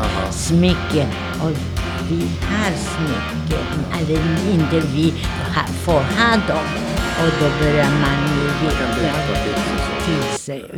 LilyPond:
<<
  \new Staff \with { instrumentName = "Lead electric guitar" } { \time 4/4 \key f \minor \tempo 4 = 138 r1 | r1 | r1 | r1 |
des''8 bes'4 des''4 des''4 f''8~ | f''2 f''8 des''4 aes''8 | }
  \new Staff \with { instrumentName = "Distorted electric guitar" } { \clef bass \time 4/4 \key f \minor <f, c f>8 <f, c>8 <f, c>8 <f, c f>8 <f, c>8 <f, c f>8 <f, c>8 <f, c>8 | <f, c f>8 <f, c>8 <f, c>8 <f, c f>8 <f, c>8 <f, c f>8 <ees bes ees'>8 <ees bes>8 | <f, c f>8 <f, c>8 <f, c>8 <f, c f>8 <f, c>8 <f, c f>8 <f, c>8 <f, c>8 | <f, c f>8 <f, c>8 <f, c>8 <f, c f>8 <f, c>8 <f, c f>8 <ees bes ees'>8 <ees bes>8 |
<bes, f bes>4. <bes, f bes>4. <bes, f bes>4 | <des aes des'>4. <des aes des'>4. <des aes des'>4 | }
  \new Staff \with { instrumentName = "Overdriven electric guitar" } { \clef bass \time 4/4 \key f \minor <f, c f>8 <f, c>8 <f, c>8 <f, c f>8 <f, c>8 <f, c f>8 <f, c>8 <f, c>8 | <f, c f>8 <f, c>8 <f, c>8 <f, c f>8 <f, c>8 <f, c f>8 <ees bes ees'>8 <ees bes>8 | <f, c f>8 <f, c>8 <f, c>8 <f, c f>8 <f, c>8 <f, c f>8 <f, c>8 <f, c>8 | <f, c f>8 <f, c>8 <f, c>8 <f, c f>8 <f, c>8 <f, c f>8 <ees bes ees'>8 <ees bes>8 |
<bes, f bes>2 <bes, f bes>2 | <des aes des'>2 <des aes des'>2 | }
  \new Staff \with { instrumentName = "Picked electric bass" } { \clef bass \time 4/4 \key f \minor f,,8 f,,8 f,,8 f,,8 f,,4 c,8 f,,8 | f,,8 f,,8 f,,8 f,,8 d,4 ees,8 e,8 | f,,8 f,,8 f,,8 f,,8 f,,4 c,8 f,,8 | f,,8 f,,8 f,,8 f,,8 d,4 ees,8 c,8 |
bes,,8 bes,,8 bes,,8 bes,,8 bes,,8 bes,,8 bes,,8 bes,,8 | des,8 des,8 des,8 des,8 des,4 des,8 bes,8 | }
  \new DrumStaff \with { instrumentName = "Drums" } \drummode { \time 4/4 <bd cymr>8 cymr16 sn16 cymr8 <bd cymr>8 <cymr sn>8 cymr8 cymr8 cymr8 | <bd cymr>8 cymr8 cymr8 <bd cymr>8 <cymr sn>8 cymr8 cymr8 cymr8 | <bd cymr>8 cymr8 cymr8 <bd cymr>8 <cymr sn>8 cymr8 cymr8 cymr8 | <bd cymr>8 cymr8 cymr8 <bd cymr>8 <cymr sn>8 cymr8 sn16 sn16 sn16 sn16 |
<cymc bd>8 cymr8 cymr8 <bd cymr>8 <cymr sn>8 <bd cymr>8 cymr8 cymr8 | <bd cymr>8 cymr8 cymr8 <bd cymr>8 <cymr sn>8 <bd cymr>8 cymr16 sn16 cymr8 | }
>>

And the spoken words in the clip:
smycke. Och vi har smycke, eller inte vi ha, får ha dem. Och då börjar man ju... Man kan byta ja, till sig saker. till sig,